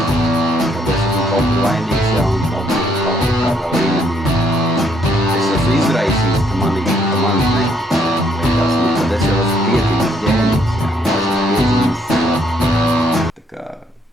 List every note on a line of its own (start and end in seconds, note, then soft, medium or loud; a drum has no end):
0.07 0.59 E2 medium
0.07 0.60 E3 loud
0.07 kick loud
0.07 crash medium
0.07 shaker loud
0.22 shaker soft
0.33 crash soft
0.33 shaker medium
0.48 shaker soft
0.59 0.82 E2 medium
0.59 snare loud
0.59 crash medium
0.59 shaker loud
0.73 shaker soft
0.86 1.38 G2 medium
0.86 1.38 G3 loud
0.86 kick loud
0.86 snare soft
0.86 crash medium
0.86 shaker medium
1.12 crash medium
1.12 shaker loud
1.26 snare soft
1.38 1.64 E2 medium
1.38 1.65 E3 medium
1.38 kick loud
1.38 crash medium
1.38 shaker medium
1.52 shaker soft
1.64 muted distorted electric guitar stroke medium
1.64 snare loud
1.64 crash medium
1.64 shaker loud
1.90 2.16 A2 loud
1.90 2.17 A3 loud
1.90 kick loud
1.90 crash medium
1.90 shaker medium
2.03 shaker soft
2.17 2.38 E2 medium
2.17 kick loud
2.17 crash medium
2.17 shaker medium
2.31 shaker soft
2.43 2.64 E2 medium
2.43 crash medium
2.43 shaker medium
2.59 shaker soft
2.68 3.20 G2 medium
2.68 3.20 G3 medium
2.68 snare loud
2.68 crash medium
2.68 shaker loud
2.83 shaker soft
2.95 crash medium
2.95 shaker medium
3.19 3.46 B2 loud
3.19 3.46 B3 loud
3.19 kick medium
3.19 crash medium
3.19 shaker loud
3.47 muted distorted electric guitar stroke medium
3.47 crash medium
3.47 shaker medium
3.62 shaker soft
3.73 3.98 E2 loud
3.73 3.99 E3 loud
3.73 snare loud
3.73 crash medium
3.73 shaker medium
3.99 4.20 E2 medium
3.99 crash medium
3.99 shaker medium
4.14 shaker soft
4.25 4.76 E2 loud
4.25 4.78 E3 loud
4.25 kick loud
4.25 crash medium
4.25 shaker medium
4.40 shaker soft
4.52 crash medium
4.52 shaker medium
4.65 shaker soft
4.77 4.99 E2 medium
4.77 snare loud
4.77 crash medium
4.77 shaker medium
4.92 shaker soft
5.03 5.55 G2 loud
5.03 5.56 G3 loud
5.03 kick loud
5.03 snare soft
5.03 crash medium
5.03 shaker medium
5.29 crash medium
5.29 shaker medium
5.42 snare soft
5.55 5.81 E2 medium
5.55 5.82 E3 medium
5.55 kick loud
5.55 crash medium
5.55 shaker medium
5.70 shaker soft
5.82 muted distorted electric guitar stroke medium
5.82 snare loud
5.82 crash medium
5.82 shaker medium
6.07 6.34 A2 loud
6.07 6.35 A3 loud
6.07 kick loud
6.07 crash medium
6.07 shaker medium
6.22 shaker soft
6.34 6.56 E2 medium
6.34 kick medium
6.34 crash medium
6.34 shaker medium
6.50 shaker soft
6.60 6.82 E2 medium
6.60 crash medium
6.60 shaker medium
6.75 shaker soft
6.86 7.39 G2 medium
6.86 7.39 G3 loud
6.86 snare loud
6.86 crash medium
6.86 shaker medium
7.12 crash medium
7.12 shaker medium
7.28 shaker soft
7.38 7.64 B2 loud
7.38 7.65 B3 loud
7.38 kick medium
7.38 crash medium
7.38 shaker loud
7.55 shaker soft
7.64 muted distorted electric guitar stroke medium
7.64 crash medium
7.64 shaker medium
7.79 shaker soft
7.91 8.17 E2 medium
7.91 8.17 E3 loud
7.91 snare loud
7.91 crash medium
7.91 shaker medium
8.05 shaker soft
8.16 8.39 E2 medium
8.16 crash medium
8.16 shaker medium
8.31 shaker soft
8.43 8.95 E2 loud
8.43 8.95 E3 loud
8.43 kick loud
8.43 crash medium
8.43 shaker medium
8.56 shaker soft
8.69 crash medium
8.69 shaker medium
8.84 shaker soft
8.95 9.17 E2 medium
8.95 snare loud
8.95 crash medium
8.95 shaker medium
9.09 shaker soft
9.21 9.72 G2 loud
9.21 9.73 G3 loud
9.21 kick loud
9.21 snare soft
9.21 crash medium
9.21 shaker medium
9.48 crash medium
9.48 shaker medium
9.61 snare soft
9.72 9.99 E2 medium
9.72 10.00 E3 medium
9.72 kick loud
9.72 crash medium
9.72 shaker medium
9.88 shaker soft
10.00 muted distorted electric guitar stroke medium
10.00 snare loud
10.00 crash loud
10.00 shaker medium
10.26 10.52 A2 loud
10.26 10.52 A3 loud
10.26 kick loud
10.26 crash medium
10.26 shaker medium
10.39 shaker soft
10.52 10.74 E2 medium
10.52 kick medium
10.52 crash medium
10.52 shaker loud
10.66 shaker soft
10.79 11.01 E2 medium
10.79 crash medium
10.79 shaker medium
10.92 shaker soft
11.05 11.57 G2 medium
11.05 11.58 G3 loud
11.05 snare loud
11.05 crash medium
11.05 shaker medium
11.18 shaker soft
11.31 crash medium
11.31 shaker medium
11.55 11.83 B2 loud
11.55 11.83 B3 loud
11.55 kick loud
11.55 crash medium
11.55 shaker medium
11.82 muted distorted electric guitar stroke medium
11.82 crash medium
11.82 shaker medium
11.95 shaker soft
12.08 12.34 E2 loud
12.08 12.35 E3 loud
12.08 snare loud
12.08 crash medium
12.08 shaker medium
12.34 12.56 E2 medium
12.34 crash medium
12.34 shaker medium
12.48 shaker soft
12.60 13.12 E2 loud
12.60 13.13 E3 loud
12.60 kick loud
12.60 crash medium
12.60 shaker loud
12.73 shaker soft
12.87 crash medium
12.87 shaker medium
12.99 shaker soft
13.12 13.30 E2 medium
13.12 snare loud
13.12 crash medium
13.12 shaker loud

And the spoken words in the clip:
Uh, kad es esmu kaut kur vainīgs, ja, un kaut kur, kaut kur tādā līmenī es esmu izraisījis, ka, mani, ka man netic. Ja. Liekas, nu, kad es jau esmu piedzimis ģēnijs, ja, un es esmu piedzimis kā,